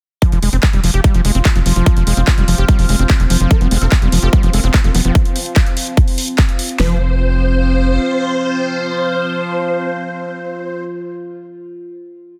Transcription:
0.22 acid bass F3, synth drone F3 F4, ambient pad C4, kick, closed hi-hat
0.32 analog synth bass F1, acid bass F3, closed hi-hat
0.43 analog synth bass F1, acid bass G#3, ambient pad F4, open hi-hat
0.53 analog synth bass F1, acid bass C4, closed hi-hat
0.63 kick, clap
0.73 analog synth bass F1, acid bass G3, closed hi-hat
0.78 ambient pad C5
0.84 analog synth bass F1, acid bass F3, open hi-hat
0.94 analog synth bass F1, acid bass G4, closed hi-hat
1.04 acid bass G3, kick, closed hi-hat
1.14 analog synth bass F1, acid bass F3, closed hi-hat
1.19 ambient pad F5
1.25 analog synth bass F1, acid bass G#3, open hi-hat
1.35 analog synth bass F1, acid bass C4, closed hi-hat
1.45 kick, clap, closed hi-hat
1.56 analog synth bass F1, acid bass F3, closed hi-hat
1.66 analog synth bass F1, acid bass F3, open hi-hat
1.76 analog synth bass F1, acid bass F3, closed hi-hat
1.86 acid bass F3, kick, closed hi-hat
1.97 analog synth bass F1, acid bass F3, closed hi-hat
2.07 analog synth bass F1, acid bass G#3, open hi-hat
2.17 analog synth bass F1, acid bass C4, closed hi-hat
2.27 kick, clap
2.38 analog synth bass F1, acid bass G3, closed hi-hat
2.48 analog synth bass F1, acid bass F3, open hi-hat
2.58 analog synth bass F1, acid bass G4, closed hi-hat
2.69 acid bass G3, kick, closed hi-hat
2.79 analog synth bass F1, acid bass F3, open hi-hat
2.89 analog synth bass F1, acid bass G#3, open hi-hat
2.99 analog synth bass F1, acid bass C4, closed hi-hat
3.10 kick, clap, closed hi-hat
3.20 analog synth bass F1, acid bass F3, closed hi-hat
3.30 analog synth bass F1, acid bass F3, open hi-hat
3.40 analog synth bass F1, acid bass F3, closed hi-hat
3.51 digital synth lead A#4, kick, closed hi-hat
3.61 analog synth bass F1, acid bass F3, digital synth lead C4, closed hi-hat
3.71 analog synth bass F1, acid bass G#3, digital synth lead C4, open hi-hat
3.82 analog synth bass F1, acid bass C4, digital synth lead A#4, closed hi-hat
3.92 digital synth lead C4, kick, clap
4.02 analog synth bass F1, acid bass G3, digital synth lead C4, closed hi-hat
4.12 analog synth bass F1, acid bass F3, digital synth lead C4, open hi-hat
4.23 analog synth bass F1, acid bass G4, digital synth lead A#4, closed hi-hat
4.33 acid bass G3, digital synth lead C4, kick, closed hi-hat
4.43 analog synth bass F1, acid bass F3, digital synth lead C4, closed hi-hat
4.53 analog synth bass F1, acid bass G#3, digital synth lead A#4, open hi-hat
4.64 analog synth bass F1, acid bass C4, digital synth lead C4, closed hi-hat
4.74 digital synth lead C4, kick, clap, closed hi-hat
4.84 analog synth bass F1, acid bass F3, digital synth lead A#4, closed hi-hat
4.95 analog synth bass F1, acid bass F3, digital synth lead C4, open hi-hat
5.05 analog synth bass F1, acid bass F3, digital synth lead C4, closed hi-hat
5.15 kick, closed hi-hat
5.25 closed hi-hat
5.36 open hi-hat
5.46 closed hi-hat
5.56 kick, clap, closed hi-hat
5.66 closed hi-hat
5.77 open hi-hat
5.87 closed hi-hat
5.97 kick, closed hi-hat
6.08 open hi-hat
6.18 open hi-hat
6.28 closed hi-hat
6.38 kick, clap, closed hi-hat
6.49 closed hi-hat
6.59 open hi-hat
6.69 closed hi-hat
6.79 analog synth bass F1, acid bass F3, synth drone F3 F4, ambient pad C4, digital synth lead C5, snare
6.86 ambient pad F4
6.92 ambient pad C5
6.98 ambient pad F5

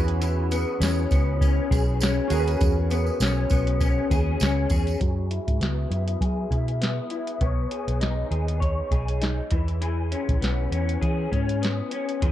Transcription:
Already playing: fingered electric bass E2, clean electric guitar E3 B3 G#4 C#5, synth keys C#4 F#4 G#4 B4 B5
0.08 closed hi-hat
0.21 clean electric guitar E3, closed hi-hat, tambourine
0.51 clean electric guitar B3, closed hi-hat, tambourine
0.80 fingered electric bass E2, clean electric guitar C#4, snare, closed hi-hat, tambourine
1.11 fingered electric bass C#2, clean electric guitar B3, kick, closed hi-hat, tambourine
1.41 clean electric guitar C#4, kick, closed hi-hat, tambourine
1.71 fingered electric bass B1, clean electric guitar G#4, kick, closed hi-hat, tambourine
2.01 clean electric guitar C#4, snare, closed hi-hat, tambourine
2.28 fingered electric bass D#2, synth keys C#4 F#4 G#4, clean electric guitar G#4, closed hi-hat, tambourine
2.33 synth keys A#4
2.39 synth keys B4
2.47 closed hi-hat, tambourine
2.61 fingered electric bass E2, kick, closed hi-hat, tambourine
2.90 clean electric guitar B3, closed hi-hat, tambourine
3.06 tambourine
3.20 fingered electric bass B1, clean electric guitar C#4, snare, closed hi-hat, tambourine
3.50 fingered electric bass B1, clean electric guitar B3, kick, closed hi-hat, tambourine
3.67 closed hi-hat
3.80 clean electric guitar C#4, kick, closed hi-hat, tambourine
4.10 fingered electric bass D#2, clean electric guitar G#4, kick, closed hi-hat, tambourine
4.40 fingered electric bass C#2, clean electric guitar C#4, snare, closed hi-hat, tambourine
4.70 fingered electric bass E2, clean electric guitar G#4, kick, closed hi-hat, tambourine
4.87 closed hi-hat, tambourine
5.01 fingered electric bass F#2, clean electric guitar F#3 G#4, kick, closed hi-hat
5.31 clean electric guitar E4, closed hi-hat
5.48 fingered electric bass G#2, kick, closed hi-hat
5.60 fingered electric bass C#2, clean electric guitar B3, snare, closed hi-hat
5.90 fingered electric bass F#2, clean electric guitar E4, closed hi-hat
6.08 closed hi-hat
6.21 fingered electric bass F#3, clean electric guitar G#4, kick, closed hi-hat
6.51 fingered electric bass B2, clean electric guitar E4, kick, closed hi-hat
6.68 closed hi-hat
6.81 clean electric guitar B3, snare, closed hi-hat
7.10 clean electric guitar E4, closed hi-hat
7.27 closed hi-hat
7.41 fingered electric bass B1, clean electric guitar B3 C#5, kick, closed hi-hat
7.71 clean electric guitar G#4, closed hi-hat
7.88 fingered electric bass B1, closed hi-hat
8.01 clean electric guitar D#4, snare, closed hi-hat
8.31 fingered electric bass D#2, clean electric guitar G#4, closed hi-hat
8.48 closed hi-hat
8.60 clean electric guitar C#5, kick, closed hi-hat
8.91 fingered electric bass B1, clean electric guitar G#4, kick, closed hi-hat
9.08 closed hi-hat
9.21 clean electric guitar D#4, snare, closed hi-hat
9.51 fingered electric bass E2, clean electric guitar E3, kick, closed hi-hat
9.68 closed hi-hat
9.81 clean electric guitar E3 G#4, closed hi-hat
10.12 clean electric guitar C#4, closed hi-hat
10.29 fingered electric bass A#1, kick, closed hi-hat
10.41 fingered electric bass B1, clean electric guitar B3, snare, closed hi-hat
10.71 fingered electric bass E2, clean electric guitar C#4, closed hi-hat
10.89 closed hi-hat
11.01 fingered electric bass E3, clean electric guitar G#4, kick, closed hi-hat
11.32 fingered electric bass G#2, clean electric guitar C#4, kick, closed hi-hat
11.49 closed hi-hat
11.62 clean electric guitar B3, snare, closed hi-hat
11.91 clean electric guitar C#4, closed hi-hat
12.09 closed hi-hat
12.22 fingered electric bass E2, clean electric guitar E3 G#4, kick, closed hi-hat

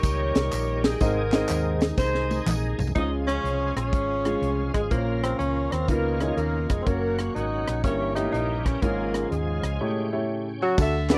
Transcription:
Already playing: tonewheel organ A#2 D#3 G3 D#4 G4, saxophone section G4 A#4 C#5
0.03 fingered electric bass C#2, kick, closed hi-hat, tambourine
0.35 fingered electric bass C2, snare, closed hi-hat, tambourine
0.52 fingered electric bass A#1, clap, closed hi-hat, tambourine
0.84 saxophone section G#4, snare, closed hi-hat, tambourine
1.00 fingered electric bass G#1, grand piano G#2 C4 D#4 G#4 D#5, tonewheel organ C3 G#3 G#4, saxophone section D#4 A#4, kick, closed hi-hat, tambourine
1.32 grand piano C4 D#4 G#4 D#5, snare, clap, closed hi-hat, tambourine
1.49 fingered electric bass D#2, clap, closed hi-hat, tambourine
1.81 snare, closed hi-hat, tambourine
1.98 fingered electric bass C2, saxophone section D#4 G#4 C5, kick, snare, tambourine
2.15 snare
2.31 high tom, tambourine
2.46 fingered electric bass A#1, clap, mid tom, tambourine
2.79 fingered electric bass C2, floor tom, tambourine
2.87 floor tom
2.95 fingered electric bass C#2, tonewheel organ C#3 F3 G#3 F4 G#4, grand piano C#3 G#3 C#4 F4 C5, tenor saxophone D#4, saxophone section G#4 D#5, kick, closed hi-hat
3.02 grand piano C#5
3.27 tenor saxophone C#4, saxophone section F4 G#4 C#5, cross-stick, closed hi-hat
3.44 fingered electric bass C2, closed hi-hat
3.76 fingered electric bass A#1, tenor saxophone C#4, saxophone section F4 G#4 C#5, cross-stick, closed hi-hat
3.93 fingered electric bass G#1, kick, closed hi-hat
4.25 grand piano G#3 C#4 F4 G#4, cross-stick, closed hi-hat
4.42 fingered electric bass C2, closed hi-hat
4.74 fingered electric bass G#1, tenor saxophone G#3, saxophone section G#4, kick, cross-stick, closed hi-hat
4.91 fingered electric bass A#1, grand piano A#2 A#3 C#4 F4 C5, tonewheel organ F3 A#3 A#4, tenor saxophone A#3, saxophone section C#4 F4 A#4, kick, closed hi-hat
4.98 grand piano C#5
5.23 tenor saxophone C4, cross-stick, closed hi-hat
5.39 fingered electric bass C#2, tenor saxophone C#4, saxophone section F4 A#4 C#5, closed hi-hat
5.72 fingered electric bass D#2, tenor saxophone C4, cross-stick, closed hi-hat
5.88 fingered electric bass C#2, tonewheel organ B2 D#3 A#3 C#4, grand piano C#3 A#3 D#4 F4 B4, tenor saxophone A#3, saxophone section D#4 F4 A#4, kick, closed hi-hat
6.20 tenor saxophone G#3, grand piano A#3 D#4 E4 C#5, saxophone section G#4, cross-stick, closed hi-hat
6.27 grand piano F4
6.37 fingered electric bass D#2, tenor saxophone A#3, saxophone section A#4, closed hi-hat
6.69 fingered electric bass F1, tenor saxophone G#3, saxophone section G#4, kick, cross-stick, closed hi-hat
6.82 tonewheel organ F#3, tenor saxophone A#3 C4
6.86 fingered electric bass F#1, tonewheel organ A#2 C#3 F#4, grand piano A#3 C#4 F#4 C#5, saxophone section C#4 F#4 A#4, kick, closed hi-hat
7.18 saxophone section C#5, cross-stick, closed hi-hat
7.35 fingered electric bass G#1, tenor saxophone D#4, saxophone section F#4 A#4 D#5, closed hi-hat
7.68 fingered electric bass A#1, cross-stick, closed hi-hat
7.84 fingered electric bass G1, grand piano G2 A#3 E4 G4 C#5, tonewheel organ E3 G3 A#3 G4, tenor saxophone C#4, saxophone section E4 A#4 C#5, kick, closed hi-hat
8.15 grand piano A3 E4 G4 C#5, tenor saxophone D#4, saxophone section A#4 D#5, cross-stick, closed hi-hat
8.22 grand piano A#3
8.32 fingered electric bass A#1, tenor saxophone D#4, closed hi-hat
8.65 tenor saxophone C#4, saxophone section C#5, kick, cross-stick, closed hi-hat
8.82 fingered electric bass G#1, grand piano G#2 G#3 C#4 F4 C#5, tonewheel organ C#3 F3 G#3 F4 G#4, tenor saxophone A#3, saxophone section C#4 F4 A#4, kick, closed hi-hat
9.14 cross-stick, closed hi-hat
9.31 fingered electric bass D#2, tenor saxophone G#3, saxophone section C#4 F4 G#4, closed hi-hat
9.63 fingered electric bass C#2, cross-stick, closed hi-hat
9.79 grand piano A2 A3 E4 G4 C#5, tonewheel organ C#3 C#4 G5
10.12 grand piano A3 E4 G4 C#5
10.62 tenor saxophone F#3, saxophone section F#4
10.78 fingered electric bass D2, grand piano D3 D4 F#4 A4, saxophone section A4 E5, kick, crash, tambourine
11.10 grand piano D4 F#4 B4, saxophone section F#4 A4 D5, snare, clap, ride, tambourine

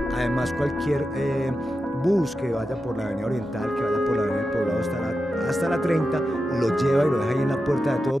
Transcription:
Already playing: grand piano A1 G#3 B3 C#4, clarinet E4
0.06 grand piano B3
0.24 grand piano C#4
0.42 grand piano E2
0.59 grand piano C#4
0.77 grand piano B3
0.95 grand piano C#4
1.13 grand piano G#3
1.32 grand piano C#4
1.49 grand piano B3
1.67 grand piano C#4
1.83 grand piano B3
2.01 grand piano C#4
2.18 grand piano B3
2.35 grand piano C#4
2.52 grand piano A#1
2.70 grand piano C#4
2.88 grand piano C4
3.06 grand piano C#4
3.24 grand piano G#3
3.42 grand piano C#4
3.60 grand piano C4, clarinet G#4
3.78 grand piano C#4
3.95 grand piano C4
4.12 grand piano C#4
4.29 grand piano C4, clarinet C#5
4.47 grand piano C#4
4.64 grand piano F2, clarinet C5
4.82 grand piano C#4
4.99 grand piano C4
5.17 grand piano C#4
5.32 grand piano G#3, clarinet A#4
5.50 grand piano C#4
5.66 grand piano C4, clarinet G#4
5.82 grand piano C#4
5.99 grand piano C4, clarinet G4
6.17 grand piano C#4
6.33 grand piano C4, clarinet F4
6.51 grand piano C#4
6.67 grand piano F#2, clarinet G#4
6.86 grand piano C#4
7.02 grand piano A#3, clarinet F#4
7.20 grand piano C#4
7.37 grand piano G#3, clarinet F4
7.55 grand piano C#4
7.73 grand piano A#3, clarinet D#4
7.91 grand piano C#4
8.07 grand piano C4

